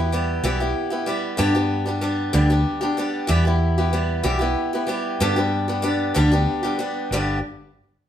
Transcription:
Already playing: E2 E4 G4
0.00 B3
0.12 G3 B3 E4 G4
0.43 B1 E3 G3 B3 E4 G4
0.60 B3 E4 G4
0.90 B3 E4 G4
1.06 G3 B3 E4 G4
1.37 G2 D3 G3 B3 D4 G4
1.55 G3 B3 D4 G4
1.86 G3 B3 D4 G4
2.01 G3 B3 D4 G4
2.33 D2 G2 D3 G3 B3 D4 G4
2.50 G3 B3 D4 G4
2.81 G3 B3 D4 G4
2.97 G3 B3 D4 G4
3.27 E2 E3 G3 B3 E4 G4
3.45 B3 E4 G4
3.78 B3 E4 G4
3.93 G3 B3 E4 G4
4.23 B1 E3 G3 B3 E4 G4
4.39 B3 E4 G4
4.73 B3 E4 G4
4.87 G3 B3 E4 G4
5.20 G2 D3 G3 B3 D4 G4
5.36 G3 B3 D4 G4
5.68 G3 B3 D4 G4
5.82 G3 B3 D4 G4
6.14 D2 G2 D3 G3 B3 D4 G4
6.31 G3 B3 D4 G4
6.63 G3 B3 D4 G4
6.79 G3 B3 D4 G4
7.11 G1 G2 D3 G3 B3 D4 G4

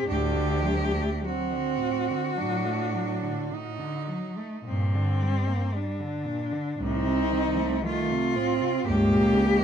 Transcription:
0.07 D2 A2 D4 G4
0.36 D3
0.63 F#3
0.94 A3
1.21 F#3 C4 F#4
1.52 D3
1.79 A2
2.10 D3
2.37 A2 F#3 D4
2.66 A3
2.93 F#3
3.23 D3
3.51 A2 D#4
3.78 D3
4.08 F#3
4.37 A3
4.65 G2 A#2 C4
4.95 D3
5.22 G3
5.48 A#3
5.74 G3 D4
6.00 D3
6.25 A#2
6.52 D3
6.80 C2 A2 C4 D#4
7.06 C3
7.32 D#3
7.57 A3
7.84 D#3 A3 F4
8.10 C3
8.36 A2 C4
8.62 C3
8.86 C#2 G2 A#3 G4
9.10 A#2
9.35 C#3
9.59 E3

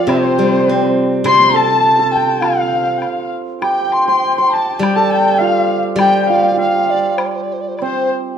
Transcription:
Already playing: F3 F4 G4 A4 D5 F5
0.05 C3 C4 D5
0.09 C5, high woodblock
0.16 C4
0.23 C4
0.31 C4
0.38 G3 C4
0.45 C4
0.53 C4
0.61 C4
0.66 C4
0.73 C4
0.82 C4
1.24 C3 C5 C6, high woodblock
1.54 A4 A5
1.99 A4 A5
2.12 G5
2.17 G5
2.41 F4 F5, high woodblock
2.45 F5
2.53 G5
2.61 F5
2.68 G5
2.76 F5
2.83 G5
2.89 F5
2.98 G5
3.02 high woodblock
3.06 F5
3.62 G4 G5, high woodblock
3.92 C6
4.08 C5 C6
4.37 C5 C6
4.52 A5
4.79 G3 G4 G5 A5, high woodblock
4.95 A4 A5
5.11 G5
5.38 F4 F5
5.96 G3 G5, high woodblock
6.00 G4
6.24 F5 G5
6.30 F4 F5
6.51 G4
6.57 F4 F5
6.90 D5
7.18 C5, high woodblock
7.26 D5
7.36 C5
7.43 D5
7.53 C5
7.61 D5
7.68 C5
7.76 D5, high woodblock
7.81 C4 C5

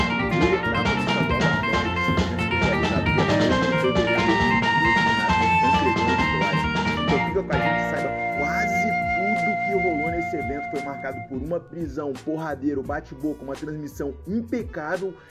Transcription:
Already playing: A#3 A#5
0.00 A#1 A#2 D5 F5
0.10 A#4
0.19 D4 G4
0.31 A#1 F4, snare, high conga
0.41 F4, kick, snare, low agogo
0.53 A4
0.63 A#4, low conga
0.74 A#1 C5, low conga
0.85 C2 C3 G3 A#3 E4 A#4 C5 E5, kick, snare, low agogo
0.90 A#4
0.97 A4
1.07 A#3 A#4, snare, low agogo
1.20 high conga
1.29 C2 D4 C5, kick
1.40 E4 A#4, snare, high conga, low agogo
1.51 A#4, snare, low conga
1.63 C5
1.72 F2 F3 C4 F4 C5 F5 A5, kick, snare, low agogo
1.77 A4
1.85 A4
1.96 F4 C5
2.07 F2, high conga
2.17 G4, kick, snare, low agogo
2.30 A4
2.39 A4, low conga
2.51 F2 A#4
2.61 D#2 D#3 G3 A#3 D#4 G4 D#5 G5 A#5, kick, snare, low agogo
2.73 G4
2.83 F1 A4, muted clean electric guitar stroke, snare, low agogo
2.96 high conga
3.06 G1 D3 A#4, kick, high conga
3.18 G4, snare, high conga, low agogo
3.28 A1 D#4 D5, snare, high conga, low conga
3.40 snare
3.49 A#1 A#2 F3 D4 C5, kick, snare, low agogo
3.54 A#4
3.62 snare
3.72 A#4, high conga
3.84 A#1 D5
3.93 D4 D5, kick, snare, low agogo
4.07 A#4
4.16 A#1 D4 F4 A#5, snare, low conga
4.28 F4 G4, snare
4.40 C2 C3 G3 A#3 E4 A#4, kick, snare, low agogo
4.51 C5, high conga
4.62 G3 A#4 A#5, snare, low agogo
4.75 C2, high conga
4.84 A#3 C5, kick
4.96 C2 A#4, snare, high conga, low agogo
5.06 E4 A#4, snare, low conga
5.28 F2 F3 C5 A5, kick, snare, low agogo
5.41 A4, snare
5.50 C4, high conga
5.63 F2 C5, snare
5.72 G3 D5, kick, snare, low agogo
5.86 C5
5.96 F2 F3 A5, snare, low conga
6.07 A#4, snare
6.18 D#2 D#3 C5 A#5, kick, snare, low agogo
6.31 high conga
6.41 G3 A#4, snare, low agogo
6.52 D#2 C5, high conga
6.63 A#3 A#4, kick
6.74 D#2, snare, high conga, low agogo
6.85 D#4 A#4, snare, low conga
6.97 D5
7.07 A#1 A#2 A#4 F5, kick, snare, high conga, low agogo
7.11 F3 D5
7.16 D4 F5
7.20 F4 A#5
7.28 A#4
7.51 A#1 A#2 A#4 F5, kick, crash, high conga, low agogo
7.57 F3 D5
7.62 D4 F5 A#5
7.68 F4
7.73 A#4

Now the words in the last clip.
primeira etapa do estadual da FES. O evento foi realizado dia 13 de fevereiro de 2022 no ginásio do Tancredão em Vitória. Então fica com a gente e saiba quase tudo que rolou nesse evento. Foi marcado por uma prisão, porradeiro, bate-boca, uma transmissão impecável